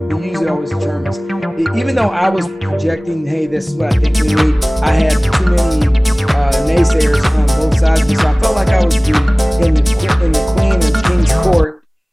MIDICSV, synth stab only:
0, 0, Header, 1, 2, 480
1, 0, Start_track
1, 0, Tempo, 476190
1, 102, Time_signature, 4, 2, 24, 8
1, 11737, End_track
2, 0, Start_track
2, 0, Title_t, "Synth stab"
2, 0, Program_c, 0, 62
2, 822, Note_on_c, 0, 65, 79
2, 822, Note_on_c, 0, 67, 69
2, 822, Note_on_c, 0, 70, 72
2, 823, Note_on_c, 0, 74, 84
2, 967, Note_off_c, 0, 65, 0
2, 967, Note_off_c, 0, 67, 0
2, 967, Note_off_c, 0, 70, 0
2, 968, Note_off_c, 0, 74, 0
2, 1062, Note_on_c, 0, 65, 80
2, 1062, Note_on_c, 0, 67, 72
2, 1062, Note_on_c, 0, 70, 74
2, 1062, Note_on_c, 0, 74, 87
2, 1207, Note_off_c, 0, 65, 0
2, 1207, Note_off_c, 0, 67, 0
2, 1207, Note_off_c, 0, 70, 0
2, 1207, Note_off_c, 0, 74, 0
2, 1433, Note_on_c, 0, 65, 76
2, 1433, Note_on_c, 0, 67, 69
2, 1433, Note_on_c, 0, 70, 68
2, 1434, Note_on_c, 0, 74, 85
2, 1558, Note_off_c, 0, 65, 0
2, 1558, Note_off_c, 0, 67, 0
2, 1558, Note_off_c, 0, 70, 0
2, 1558, Note_off_c, 0, 74, 0
2, 1781, Note_on_c, 0, 67, 73
2, 1781, Note_on_c, 0, 70, 74
2, 1781, Note_on_c, 0, 74, 86
2, 1782, Note_on_c, 0, 65, 78
2, 1927, Note_off_c, 0, 65, 0
2, 1927, Note_off_c, 0, 67, 0
2, 1927, Note_off_c, 0, 70, 0
2, 1927, Note_off_c, 0, 74, 0
2, 2740, Note_on_c, 0, 70, 70
2, 2741, Note_on_c, 0, 65, 76
2, 2741, Note_on_c, 0, 67, 69
2, 2741, Note_on_c, 0, 74, 87
2, 2887, Note_off_c, 0, 65, 0
2, 2887, Note_off_c, 0, 67, 0
2, 2887, Note_off_c, 0, 70, 0
2, 2887, Note_off_c, 0, 74, 0
2, 4661, Note_on_c, 0, 67, 82
2, 4661, Note_on_c, 0, 69, 75
2, 4661, Note_on_c, 0, 72, 78
2, 4661, Note_on_c, 0, 76, 92
2, 4807, Note_off_c, 0, 67, 0
2, 4807, Note_off_c, 0, 69, 0
2, 4807, Note_off_c, 0, 72, 0
2, 4807, Note_off_c, 0, 76, 0
2, 4901, Note_on_c, 0, 67, 83
2, 4901, Note_on_c, 0, 69, 79
2, 4901, Note_on_c, 0, 72, 78
2, 4902, Note_on_c, 0, 76, 96
2, 5047, Note_off_c, 0, 67, 0
2, 5047, Note_off_c, 0, 69, 0
2, 5047, Note_off_c, 0, 72, 0
2, 5047, Note_off_c, 0, 76, 0
2, 5621, Note_on_c, 0, 67, 94
2, 5621, Note_on_c, 0, 69, 83
2, 5621, Note_on_c, 0, 72, 83
2, 5621, Note_on_c, 0, 76, 100
2, 5767, Note_off_c, 0, 67, 0
2, 5767, Note_off_c, 0, 69, 0
2, 5767, Note_off_c, 0, 72, 0
2, 5767, Note_off_c, 0, 76, 0
2, 6581, Note_on_c, 0, 67, 85
2, 6581, Note_on_c, 0, 69, 77
2, 6581, Note_on_c, 0, 72, 75
2, 6581, Note_on_c, 0, 76, 92
2, 6727, Note_off_c, 0, 67, 0
2, 6727, Note_off_c, 0, 69, 0
2, 6727, Note_off_c, 0, 72, 0
2, 6727, Note_off_c, 0, 76, 0
2, 6822, Note_on_c, 0, 67, 83
2, 6822, Note_on_c, 0, 69, 80
2, 6822, Note_on_c, 0, 72, 78
2, 6822, Note_on_c, 0, 76, 94
2, 6967, Note_off_c, 0, 67, 0
2, 6967, Note_off_c, 0, 69, 0
2, 6967, Note_off_c, 0, 72, 0
2, 6968, Note_off_c, 0, 76, 0
2, 7541, Note_on_c, 0, 67, 92
2, 7541, Note_on_c, 0, 69, 87
2, 7541, Note_on_c, 0, 72, 84
2, 7541, Note_on_c, 0, 76, 102
2, 7687, Note_off_c, 0, 67, 0
2, 7687, Note_off_c, 0, 69, 0
2, 7687, Note_off_c, 0, 72, 0
2, 7687, Note_off_c, 0, 76, 0
2, 8500, Note_on_c, 0, 67, 84
2, 8500, Note_on_c, 0, 72, 76
2, 8501, Note_on_c, 0, 69, 76
2, 8501, Note_on_c, 0, 76, 91
2, 8647, Note_off_c, 0, 67, 0
2, 8647, Note_off_c, 0, 69, 0
2, 8647, Note_off_c, 0, 72, 0
2, 8647, Note_off_c, 0, 76, 0
2, 8741, Note_on_c, 0, 67, 84
2, 8741, Note_on_c, 0, 69, 77
2, 8741, Note_on_c, 0, 72, 78
2, 8741, Note_on_c, 0, 76, 92
2, 8887, Note_off_c, 0, 67, 0
2, 8887, Note_off_c, 0, 69, 0
2, 8887, Note_off_c, 0, 72, 0
2, 8887, Note_off_c, 0, 76, 0
2, 9462, Note_on_c, 0, 67, 94
2, 9462, Note_on_c, 0, 69, 85
2, 9462, Note_on_c, 0, 72, 84
2, 9462, Note_on_c, 0, 76, 97
2, 9607, Note_off_c, 0, 67, 0
2, 9607, Note_off_c, 0, 69, 0
2, 9607, Note_off_c, 0, 72, 0
2, 9607, Note_off_c, 0, 76, 0
2, 10420, Note_on_c, 0, 67, 81
2, 10420, Note_on_c, 0, 69, 76
2, 10420, Note_on_c, 0, 72, 77
2, 10420, Note_on_c, 0, 76, 93
2, 10566, Note_off_c, 0, 67, 0
2, 10566, Note_off_c, 0, 69, 0
2, 10566, Note_off_c, 0, 72, 0
2, 10566, Note_off_c, 0, 76, 0
2, 10660, Note_on_c, 0, 67, 82
2, 10660, Note_on_c, 0, 69, 77
2, 10660, Note_on_c, 0, 72, 79
2, 10661, Note_on_c, 0, 76, 97
2, 10806, Note_off_c, 0, 67, 0
2, 10806, Note_off_c, 0, 69, 0
2, 10807, Note_off_c, 0, 72, 0
2, 10807, Note_off_c, 0, 76, 0
2, 11381, Note_on_c, 0, 67, 91
2, 11381, Note_on_c, 0, 69, 83
2, 11381, Note_on_c, 0, 72, 86
2, 11381, Note_on_c, 0, 76, 97
2, 11527, Note_off_c, 0, 67, 0
2, 11527, Note_off_c, 0, 69, 0
2, 11527, Note_off_c, 0, 72, 0
2, 11527, Note_off_c, 0, 76, 0
2, 11737, End_track
0, 0, End_of_file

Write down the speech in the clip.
The usually always the term is, even though I was projecting, hey, this is what I think we need. I had too many uh, naysayers on both sides of me, so I felt like I was the in the in the queen or the king's court